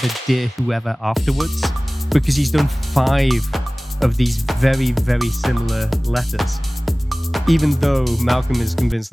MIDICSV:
0, 0, Header, 1, 3, 480
1, 0, Start_track
1, 0, Tempo, 476190
1, 1173, Time_signature, 4, 2, 24, 8
1, 8992, End_track
2, 0, Start_track
2, 0, Title_t, "Sub bass"
2, 0, Program_c, 0, 38
2, 0, Note_on_c, 0, 40, 91
2, 212, Note_off_c, 0, 40, 0
2, 1174, Note_on_c, 0, 38, 90
2, 3069, Note_off_c, 0, 38, 0
2, 3092, Note_on_c, 0, 31, 94
2, 4988, Note_off_c, 0, 31, 0
2, 5012, Note_on_c, 0, 33, 86
2, 6908, Note_off_c, 0, 33, 0
2, 6932, Note_on_c, 0, 40, 92
2, 8829, Note_off_c, 0, 40, 0
2, 8853, Note_on_c, 0, 38, 87
2, 8992, Note_off_c, 0, 38, 0
2, 8992, End_track
3, 0, Start_track
3, 0, Title_t, "Drums"
3, 33, Note_on_c, 9, 38, 98
3, 93, Note_off_c, 9, 38, 0
3, 93, Note_on_c, 9, 38, 101
3, 93, Note_on_c, 9, 42, 45
3, 101, Note_on_c, 9, 69, 73
3, 153, Note_off_c, 9, 38, 0
3, 153, Note_on_c, 9, 38, 100
3, 194, Note_off_c, 9, 42, 0
3, 202, Note_off_c, 9, 69, 0
3, 253, Note_off_c, 9, 38, 0
3, 1174, Note_on_c, 9, 36, 122
3, 1174, Note_on_c, 9, 42, 74
3, 1174, Note_on_c, 9, 49, 106
3, 1182, Note_on_c, 9, 69, 58
3, 1274, Note_off_c, 9, 36, 0
3, 1275, Note_off_c, 9, 42, 0
3, 1275, Note_off_c, 9, 49, 0
3, 1283, Note_off_c, 9, 69, 0
3, 1294, Note_on_c, 9, 42, 44
3, 1302, Note_on_c, 9, 69, 33
3, 1395, Note_off_c, 9, 42, 0
3, 1403, Note_off_c, 9, 69, 0
3, 1414, Note_on_c, 9, 46, 109
3, 1414, Note_on_c, 9, 76, 65
3, 1515, Note_off_c, 9, 46, 0
3, 1515, Note_off_c, 9, 76, 0
3, 1534, Note_on_c, 9, 42, 41
3, 1541, Note_on_c, 9, 69, 61
3, 1634, Note_off_c, 9, 42, 0
3, 1642, Note_off_c, 9, 69, 0
3, 1652, Note_on_c, 9, 39, 126
3, 1653, Note_on_c, 9, 36, 117
3, 1654, Note_on_c, 9, 42, 72
3, 1661, Note_on_c, 9, 69, 59
3, 1752, Note_off_c, 9, 39, 0
3, 1754, Note_off_c, 9, 36, 0
3, 1754, Note_off_c, 9, 42, 0
3, 1762, Note_off_c, 9, 69, 0
3, 1774, Note_on_c, 9, 42, 40
3, 1774, Note_on_c, 9, 76, 61
3, 1782, Note_on_c, 9, 69, 32
3, 1875, Note_off_c, 9, 42, 0
3, 1875, Note_off_c, 9, 76, 0
3, 1883, Note_off_c, 9, 69, 0
3, 1894, Note_on_c, 9, 46, 110
3, 1994, Note_off_c, 9, 46, 0
3, 2013, Note_on_c, 9, 42, 45
3, 2021, Note_on_c, 9, 69, 71
3, 2114, Note_off_c, 9, 42, 0
3, 2122, Note_off_c, 9, 69, 0
3, 2133, Note_on_c, 9, 36, 111
3, 2133, Note_on_c, 9, 42, 68
3, 2141, Note_on_c, 9, 69, 54
3, 2234, Note_off_c, 9, 36, 0
3, 2234, Note_off_c, 9, 42, 0
3, 2242, Note_off_c, 9, 69, 0
3, 2254, Note_on_c, 9, 42, 42
3, 2262, Note_on_c, 9, 69, 35
3, 2355, Note_off_c, 9, 42, 0
3, 2362, Note_off_c, 9, 69, 0
3, 2373, Note_on_c, 9, 46, 106
3, 2474, Note_off_c, 9, 46, 0
3, 2494, Note_on_c, 9, 42, 42
3, 2501, Note_on_c, 9, 69, 69
3, 2594, Note_off_c, 9, 42, 0
3, 2602, Note_off_c, 9, 69, 0
3, 2611, Note_on_c, 9, 39, 126
3, 2613, Note_on_c, 9, 36, 127
3, 2613, Note_on_c, 9, 42, 65
3, 2621, Note_on_c, 9, 69, 56
3, 2712, Note_off_c, 9, 39, 0
3, 2714, Note_off_c, 9, 36, 0
3, 2714, Note_off_c, 9, 42, 0
3, 2722, Note_off_c, 9, 69, 0
3, 2734, Note_on_c, 9, 42, 43
3, 2742, Note_on_c, 9, 69, 36
3, 2834, Note_off_c, 9, 42, 0
3, 2842, Note_off_c, 9, 69, 0
3, 2853, Note_on_c, 9, 46, 114
3, 2954, Note_off_c, 9, 46, 0
3, 2973, Note_on_c, 9, 42, 46
3, 2981, Note_on_c, 9, 69, 73
3, 3074, Note_off_c, 9, 42, 0
3, 3082, Note_off_c, 9, 69, 0
3, 3092, Note_on_c, 9, 42, 69
3, 3093, Note_on_c, 9, 36, 122
3, 3100, Note_on_c, 9, 69, 55
3, 3193, Note_off_c, 9, 36, 0
3, 3193, Note_off_c, 9, 42, 0
3, 3201, Note_off_c, 9, 69, 0
3, 3213, Note_on_c, 9, 42, 42
3, 3220, Note_on_c, 9, 69, 32
3, 3313, Note_off_c, 9, 42, 0
3, 3321, Note_off_c, 9, 69, 0
3, 3333, Note_on_c, 9, 46, 106
3, 3333, Note_on_c, 9, 76, 62
3, 3434, Note_off_c, 9, 46, 0
3, 3434, Note_off_c, 9, 76, 0
3, 3453, Note_on_c, 9, 42, 39
3, 3461, Note_on_c, 9, 69, 62
3, 3554, Note_off_c, 9, 42, 0
3, 3562, Note_off_c, 9, 69, 0
3, 3571, Note_on_c, 9, 39, 125
3, 3572, Note_on_c, 9, 36, 123
3, 3573, Note_on_c, 9, 42, 67
3, 3581, Note_on_c, 9, 69, 56
3, 3672, Note_off_c, 9, 39, 0
3, 3673, Note_off_c, 9, 36, 0
3, 3674, Note_off_c, 9, 42, 0
3, 3682, Note_off_c, 9, 69, 0
3, 3693, Note_on_c, 9, 42, 41
3, 3693, Note_on_c, 9, 76, 63
3, 3701, Note_on_c, 9, 69, 31
3, 3794, Note_off_c, 9, 42, 0
3, 3794, Note_off_c, 9, 76, 0
3, 3802, Note_off_c, 9, 69, 0
3, 3813, Note_on_c, 9, 46, 107
3, 3913, Note_off_c, 9, 46, 0
3, 3933, Note_on_c, 9, 42, 42
3, 3941, Note_on_c, 9, 69, 68
3, 4034, Note_off_c, 9, 42, 0
3, 4041, Note_off_c, 9, 69, 0
3, 4052, Note_on_c, 9, 36, 117
3, 4053, Note_on_c, 9, 42, 63
3, 4061, Note_on_c, 9, 69, 51
3, 4153, Note_off_c, 9, 36, 0
3, 4153, Note_off_c, 9, 42, 0
3, 4161, Note_off_c, 9, 69, 0
3, 4173, Note_on_c, 9, 42, 43
3, 4181, Note_on_c, 9, 69, 32
3, 4274, Note_off_c, 9, 42, 0
3, 4281, Note_off_c, 9, 69, 0
3, 4293, Note_on_c, 9, 46, 108
3, 4394, Note_off_c, 9, 46, 0
3, 4413, Note_on_c, 9, 42, 40
3, 4421, Note_on_c, 9, 69, 64
3, 4514, Note_off_c, 9, 42, 0
3, 4522, Note_off_c, 9, 69, 0
3, 4531, Note_on_c, 9, 39, 127
3, 4532, Note_on_c, 9, 36, 125
3, 4533, Note_on_c, 9, 42, 69
3, 4541, Note_on_c, 9, 69, 54
3, 4632, Note_off_c, 9, 39, 0
3, 4633, Note_off_c, 9, 36, 0
3, 4634, Note_off_c, 9, 42, 0
3, 4642, Note_off_c, 9, 69, 0
3, 4653, Note_on_c, 9, 42, 40
3, 4661, Note_on_c, 9, 69, 36
3, 4754, Note_off_c, 9, 42, 0
3, 4762, Note_off_c, 9, 69, 0
3, 4772, Note_on_c, 9, 46, 113
3, 4873, Note_off_c, 9, 46, 0
3, 4893, Note_on_c, 9, 42, 43
3, 4901, Note_on_c, 9, 69, 68
3, 4994, Note_off_c, 9, 42, 0
3, 5002, Note_off_c, 9, 69, 0
3, 5012, Note_on_c, 9, 36, 118
3, 5013, Note_on_c, 9, 42, 67
3, 5021, Note_on_c, 9, 69, 55
3, 5113, Note_off_c, 9, 36, 0
3, 5114, Note_off_c, 9, 42, 0
3, 5122, Note_off_c, 9, 69, 0
3, 5133, Note_on_c, 9, 42, 39
3, 5141, Note_on_c, 9, 69, 32
3, 5234, Note_off_c, 9, 42, 0
3, 5242, Note_off_c, 9, 69, 0
3, 5253, Note_on_c, 9, 46, 112
3, 5253, Note_on_c, 9, 76, 68
3, 5353, Note_off_c, 9, 46, 0
3, 5353, Note_off_c, 9, 76, 0
3, 5373, Note_on_c, 9, 42, 37
3, 5381, Note_on_c, 9, 69, 63
3, 5474, Note_off_c, 9, 42, 0
3, 5482, Note_off_c, 9, 69, 0
3, 5489, Note_on_c, 9, 39, 127
3, 5492, Note_on_c, 9, 36, 123
3, 5492, Note_on_c, 9, 42, 66
3, 5499, Note_on_c, 9, 69, 52
3, 5590, Note_off_c, 9, 39, 0
3, 5592, Note_off_c, 9, 42, 0
3, 5593, Note_off_c, 9, 36, 0
3, 5600, Note_off_c, 9, 69, 0
3, 5612, Note_on_c, 9, 42, 37
3, 5612, Note_on_c, 9, 76, 69
3, 5620, Note_on_c, 9, 69, 33
3, 5713, Note_off_c, 9, 42, 0
3, 5713, Note_off_c, 9, 76, 0
3, 5721, Note_off_c, 9, 69, 0
3, 5732, Note_on_c, 9, 46, 109
3, 5832, Note_off_c, 9, 46, 0
3, 5852, Note_on_c, 9, 42, 41
3, 5860, Note_on_c, 9, 69, 69
3, 5953, Note_off_c, 9, 42, 0
3, 5961, Note_off_c, 9, 69, 0
3, 5972, Note_on_c, 9, 42, 62
3, 5973, Note_on_c, 9, 36, 126
3, 5980, Note_on_c, 9, 69, 49
3, 6073, Note_off_c, 9, 36, 0
3, 6073, Note_off_c, 9, 42, 0
3, 6081, Note_off_c, 9, 69, 0
3, 6093, Note_on_c, 9, 42, 41
3, 6101, Note_on_c, 9, 69, 33
3, 6193, Note_off_c, 9, 42, 0
3, 6201, Note_off_c, 9, 69, 0
3, 6213, Note_on_c, 9, 46, 114
3, 6313, Note_off_c, 9, 46, 0
3, 6334, Note_on_c, 9, 42, 42
3, 6342, Note_on_c, 9, 69, 68
3, 6435, Note_off_c, 9, 42, 0
3, 6443, Note_off_c, 9, 69, 0
3, 6451, Note_on_c, 9, 39, 124
3, 6453, Note_on_c, 9, 36, 127
3, 6453, Note_on_c, 9, 42, 62
3, 6461, Note_on_c, 9, 69, 55
3, 6552, Note_off_c, 9, 39, 0
3, 6553, Note_off_c, 9, 36, 0
3, 6554, Note_off_c, 9, 42, 0
3, 6562, Note_off_c, 9, 69, 0
3, 6573, Note_on_c, 9, 42, 41
3, 6581, Note_on_c, 9, 69, 34
3, 6674, Note_off_c, 9, 42, 0
3, 6682, Note_off_c, 9, 69, 0
3, 6693, Note_on_c, 9, 46, 112
3, 6793, Note_off_c, 9, 46, 0
3, 6812, Note_on_c, 9, 42, 39
3, 6820, Note_on_c, 9, 69, 69
3, 6913, Note_off_c, 9, 42, 0
3, 6921, Note_off_c, 9, 69, 0
3, 6933, Note_on_c, 9, 36, 117
3, 6933, Note_on_c, 9, 42, 65
3, 6941, Note_on_c, 9, 69, 58
3, 7033, Note_off_c, 9, 36, 0
3, 7034, Note_off_c, 9, 42, 0
3, 7042, Note_off_c, 9, 69, 0
3, 7052, Note_on_c, 9, 42, 39
3, 7060, Note_on_c, 9, 69, 33
3, 7153, Note_off_c, 9, 42, 0
3, 7161, Note_off_c, 9, 69, 0
3, 7172, Note_on_c, 9, 46, 106
3, 7172, Note_on_c, 9, 76, 73
3, 7273, Note_off_c, 9, 46, 0
3, 7273, Note_off_c, 9, 76, 0
3, 7291, Note_on_c, 9, 42, 36
3, 7299, Note_on_c, 9, 69, 61
3, 7392, Note_off_c, 9, 42, 0
3, 7400, Note_off_c, 9, 69, 0
3, 7409, Note_on_c, 9, 39, 122
3, 7411, Note_on_c, 9, 42, 65
3, 7412, Note_on_c, 9, 36, 121
3, 7419, Note_on_c, 9, 69, 55
3, 7510, Note_off_c, 9, 39, 0
3, 7512, Note_off_c, 9, 42, 0
3, 7513, Note_off_c, 9, 36, 0
3, 7520, Note_off_c, 9, 69, 0
3, 7530, Note_on_c, 9, 39, 34
3, 7532, Note_on_c, 9, 42, 36
3, 7532, Note_on_c, 9, 76, 66
3, 7540, Note_on_c, 9, 69, 31
3, 7631, Note_off_c, 9, 39, 0
3, 7633, Note_off_c, 9, 42, 0
3, 7633, Note_off_c, 9, 76, 0
3, 7641, Note_off_c, 9, 69, 0
3, 7652, Note_on_c, 9, 46, 116
3, 7752, Note_off_c, 9, 46, 0
3, 7773, Note_on_c, 9, 42, 40
3, 7780, Note_on_c, 9, 69, 67
3, 7873, Note_off_c, 9, 42, 0
3, 7881, Note_off_c, 9, 69, 0
3, 7892, Note_on_c, 9, 36, 114
3, 7892, Note_on_c, 9, 42, 61
3, 7900, Note_on_c, 9, 69, 52
3, 7993, Note_off_c, 9, 36, 0
3, 7993, Note_off_c, 9, 42, 0
3, 8001, Note_off_c, 9, 69, 0
3, 8012, Note_on_c, 9, 42, 42
3, 8020, Note_on_c, 9, 69, 34
3, 8113, Note_off_c, 9, 42, 0
3, 8120, Note_off_c, 9, 69, 0
3, 8132, Note_on_c, 9, 46, 112
3, 8232, Note_off_c, 9, 46, 0
3, 8252, Note_on_c, 9, 42, 38
3, 8260, Note_on_c, 9, 69, 67
3, 8353, Note_off_c, 9, 42, 0
3, 8361, Note_off_c, 9, 69, 0
3, 8370, Note_on_c, 9, 39, 121
3, 8372, Note_on_c, 9, 36, 127
3, 8372, Note_on_c, 9, 42, 64
3, 8380, Note_on_c, 9, 69, 55
3, 8471, Note_off_c, 9, 39, 0
3, 8473, Note_off_c, 9, 36, 0
3, 8473, Note_off_c, 9, 42, 0
3, 8481, Note_off_c, 9, 69, 0
3, 8493, Note_on_c, 9, 42, 41
3, 8501, Note_on_c, 9, 69, 35
3, 8594, Note_off_c, 9, 42, 0
3, 8601, Note_off_c, 9, 69, 0
3, 8612, Note_on_c, 9, 46, 113
3, 8713, Note_off_c, 9, 46, 0
3, 8741, Note_on_c, 9, 69, 71
3, 8841, Note_off_c, 9, 69, 0
3, 8852, Note_on_c, 9, 36, 117
3, 8853, Note_on_c, 9, 42, 63
3, 8853, Note_on_c, 9, 51, 61
3, 8861, Note_on_c, 9, 69, 58
3, 8953, Note_off_c, 9, 36, 0
3, 8954, Note_off_c, 9, 42, 0
3, 8954, Note_off_c, 9, 51, 0
3, 8961, Note_off_c, 9, 69, 0
3, 8992, End_track
0, 0, End_of_file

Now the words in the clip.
the dear whoever afterwards? Because he's done five of these very, very similar letters. Even though Malcolm is convinced